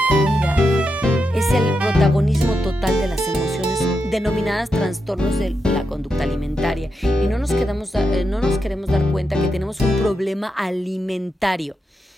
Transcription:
Already playing: C6
0.10 D2 D3 F3 B3 D4 G4 B5
0.27 A5
0.42 F5
0.56 E2 C3 G3 A#3 E4 G4 E5
0.87 D5
1.02 F2 C3 G3 A#3 E4 G4 C5
1.33 A#4
1.48 G2 D3 F3 B3 D4 G4 B4
1.80 G4
1.95 D2 D3 F3 B3 D4 G4
2.35 E4
2.41 F1 F3 C4 E4 F4 A4
2.87 F3 C4 E4 G4 A4
3.18 A4
3.33 C2 F3 C4 E4 G4 A4
3.63 A4
3.80 F3 C4 E4 A4
4.26 A1 E3 G3 C#4 E4 A4
4.72 A1 E3 G3 C#4 E4 A4
5.18 G1 E3 G3 C#4 E4 A4
5.65 F1 E3 G3 C#4 E4 A4
6.10 E1 E3 B3 D4 G4
6.57 E3 B3 D4 G4
7.03 B1 E3 B3 D4 G4
7.49 E3 B3 D4 G4
7.95 G1 D3 F3 B3 D4 G4
8.42 D3 F3 B3 D4 G4
8.87 D2 D3 F3 B3 D4 G4
9.34 D3 F3 B3 D4 G4
9.80 C2 C3 G3 A#3 E4 G4

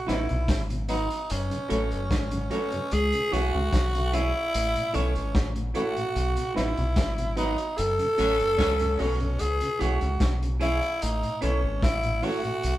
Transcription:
0.07 A1 F#3 B3 D#4 E4 F#4 B4, snare, closed hi-hat
0.29 B1 B2, closed hi-hat
0.48 G#1, kick, snare, closed hi-hat
0.70 B2, closed hi-hat
0.89 F#3 B3 D#4 F#4 B4, closed hi-hat
1.10 closed hi-hat
1.30 F#1 C#4, closed hi-hat
1.50 F#2 C#3, closed hi-hat
1.69 A1 F#3 A3 C#4 F#4 A4 C#5, closed hi-hat
1.91 F#1, closed hi-hat
2.11 G#1, kick, snare, closed hi-hat
2.31 F#2 C#3, closed hi-hat
2.50 F#3 A3 C#4 F#4 A4 C#5, closed hi-hat
2.72 F#2 C#3, closed hi-hat
2.91 C#2 G#4, closed hi-hat
3.12 C#3, closed hi-hat
3.31 B1 E3 G#3 C#4 E4 F#4 G#4 C#5, closed hi-hat
3.55 C#2 C#3
3.73 B1, kick, snare, closed hi-hat
3.94 C#3, closed hi-hat
4.13 E3 G#3 C#4 E4 G#4 C#5, closed hi-hat
4.54 A1, closed hi-hat
4.75 A2, closed hi-hat
4.93 B1 E3 A3 C#4 E4 A4 C#5, closed hi-hat
5.15 G#1, closed hi-hat
5.35 A1, kick, snare, closed hi-hat
5.56 A2, closed hi-hat
5.74 E3 A3 C#4 E4 F#4 A4 C#5, closed hi-hat
5.97 A2, closed hi-hat
6.16 B1, closed hi-hat
6.37 B2, closed hi-hat
6.55 A1 F#3 B3 D#4 E4 F#4 B4, snare, closed hi-hat
6.77 B1 B2, closed hi-hat
6.96 G#1, kick, snare, closed hi-hat
7.18 B2, closed hi-hat
7.36 B2 D#3 F#3 B3 D#4 F#4 B4, closed hi-hat
7.58 closed hi-hat
7.78 F#1 A4, closed hi-hat
7.99 F#2 C#3, closed hi-hat
8.17 A1 A2 C#3 F#3 A3 C#4 F#4 A4 C#5, closed hi-hat
8.40 F#1, closed hi-hat
8.57 C#2 A2 C#3 F#3 C#4, kick, snare, closed hi-hat
8.79 F#2 C#3, closed hi-hat
8.98 B1 F#3 A3 C#4 F#4 A4 C#5, open hi-hat
9.20 F#2 C#3, closed hi-hat
9.39 C#2 G#4, closed hi-hat
9.61 C#3, closed hi-hat
9.79 B1 E3 G#3 C#4 E4 F#4 G#4 C#5, closed hi-hat
10.01 C#2 C#3, closed hi-hat
10.20 B1, kick, snare, closed hi-hat
10.42 C#3, closed hi-hat
10.60 E3 G#3 C#4 E4 G#4 C#5, closed hi-hat
10.82 closed hi-hat
11.02 A1 D#4, closed hi-hat
11.23 A2, closed hi-hat
11.41 B1 E3 A3 C#4 E4 A4 C#5, closed hi-hat
11.64 G#1
11.82 A1 E4, kick, snare, closed hi-hat
12.03 A2, closed hi-hat
12.22 E3 A3 C#4 E4 F#4 A4 C#5, open hi-hat
12.44 A2, closed hi-hat
12.63 B1, closed hi-hat

